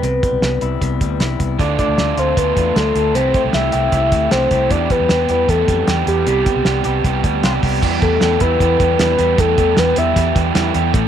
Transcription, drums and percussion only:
0.03 closed hi-hat
0.23 kick, closed hi-hat
0.42 snare, closed hi-hat
0.61 closed hi-hat
0.81 kick, closed hi-hat
1.01 kick, closed hi-hat
1.20 snare, closed hi-hat
1.40 kick, closed hi-hat
1.59 kick, closed hi-hat
1.79 kick, closed hi-hat
1.98 snare, closed hi-hat
2.17 closed hi-hat
2.37 kick, closed hi-hat
2.57 kick, closed hi-hat
2.76 snare, closed hi-hat
2.95 closed hi-hat
3.15 closed hi-hat
3.34 kick, closed hi-hat
3.53 snare, closed hi-hat
3.72 closed hi-hat
3.92 kick, closed hi-hat
4.12 kick, closed hi-hat
4.31 snare, closed hi-hat
4.51 kick, closed hi-hat
4.70 kick, closed hi-hat
4.90 kick, closed hi-hat
5.09 snare, closed hi-hat
5.29 closed hi-hat
5.49 kick, closed hi-hat
5.68 kick, closed hi-hat
5.87 snare, closed hi-hat
6.07 closed hi-hat
6.27 closed hi-hat
6.46 kick, closed hi-hat
6.65 snare, closed hi-hat
6.84 closed hi-hat
7.04 kick, closed hi-hat
7.24 kick, closed hi-hat
7.43 snare, closed hi-hat
7.63 kick, open hi-hat
7.83 kick, crash
8.02 kick, closed hi-hat
8.21 snare, closed hi-hat
8.40 kick, closed hi-hat
8.60 kick, closed hi-hat
8.80 kick, closed hi-hat
8.99 snare, closed hi-hat
9.19 closed hi-hat
9.38 kick, closed hi-hat
9.58 kick, closed hi-hat
9.77 snare, closed hi-hat
9.96 closed hi-hat
10.16 kick, closed hi-hat
10.36 kick, closed hi-hat
10.55 snare, closed hi-hat
10.74 closed hi-hat
10.94 kick, closed hi-hat

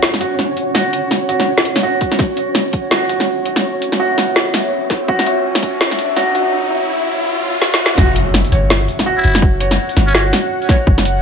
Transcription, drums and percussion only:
0.03 snare
0.14 snare
0.21 closed hi-hat
0.39 snare
0.57 closed hi-hat
0.75 snare
0.93 closed hi-hat
1.11 snare
1.29 closed hi-hat
1.40 snare
1.58 snare
1.65 closed hi-hat
1.76 snare
2.01 kick, closed hi-hat
2.12 snare
2.19 kick, snare
2.37 closed hi-hat
2.55 snare
2.73 kick, closed hi-hat
2.91 snare
3.09 closed hi-hat
3.20 snare
3.46 closed hi-hat
3.56 snare
3.82 closed hi-hat
3.92 snare
4.18 snare, closed hi-hat
4.36 snare
4.54 snare, closed hi-hat
4.90 kick, snare, closed hi-hat
5.08 kick
5.19 snare
5.26 closed hi-hat
5.55 snare
5.63 kick, closed hi-hat
5.81 snare
5.91 snare
5.99 closed hi-hat
6.16 snare
6.35 closed hi-hat
7.62 snare
7.74 snare
7.86 snare
7.98 kick, snare
8.16 closed hi-hat
8.34 snare
8.45 open hi-hat
8.52 closed hi-hat
8.70 snare
8.81 open hi-hat
8.88 open hi-hat
8.99 snare
9.24 closed hi-hat
9.35 snare, open hi-hat
9.42 kick
9.60 closed hi-hat
9.71 snare
9.89 open hi-hat
9.97 snare, closed hi-hat
10.15 snare
10.33 snare, open hi-hat
10.62 open hi-hat
10.69 kick, snare, open hi-hat
10.87 kick
10.98 snare
11.05 closed hi-hat

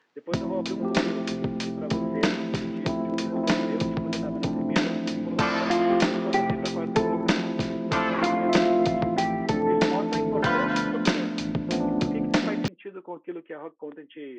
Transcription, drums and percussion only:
0.34 kick, closed hi-hat
0.66 closed hi-hat
0.95 snare, closed hi-hat
1.27 closed hi-hat
1.44 kick
1.60 closed hi-hat
1.90 kick, closed hi-hat
2.23 snare, closed hi-hat
2.54 kick, snare, closed hi-hat
2.86 kick, closed hi-hat
3.18 closed hi-hat
3.47 snare, closed hi-hat
3.80 kick, closed hi-hat
3.97 kick
4.13 closed hi-hat
4.43 kick, closed hi-hat
4.76 snare, closed hi-hat
5.07 closed hi-hat
5.39 kick, closed hi-hat, crash
5.71 closed hi-hat
6.00 snare, closed hi-hat
6.33 closed hi-hat
6.50 kick
6.65 closed hi-hat
6.96 kick, closed hi-hat
7.28 snare, closed hi-hat
7.59 kick, snare, closed hi-hat
7.92 kick, closed hi-hat
8.24 closed hi-hat
8.53 snare, closed hi-hat
8.86 kick, closed hi-hat
9.02 kick
9.18 closed hi-hat
9.49 kick, closed hi-hat
9.81 snare, closed hi-hat
10.13 closed hi-hat
10.44 kick, closed hi-hat
10.76 closed hi-hat
11.05 snare, closed hi-hat
11.38 closed hi-hat
11.55 kick
11.71 closed hi-hat
12.01 kick, closed hi-hat
12.34 snare, closed hi-hat
12.64 kick

